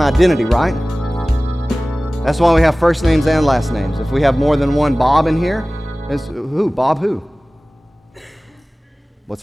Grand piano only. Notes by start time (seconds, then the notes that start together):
Already playing: E3 G#3 D4 E4 F#4
0.51 A2 A3 B3 C#4 G4
0.60 G#4
1.68 A3 B3 C#4 G#4
1.78 A4
2.99 A3 B3
3.04 A1 C#4
3.10 G#4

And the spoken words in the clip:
identity, right? That's why we have first names and last names. If we have more than one Bob in here, who? Bob who? What's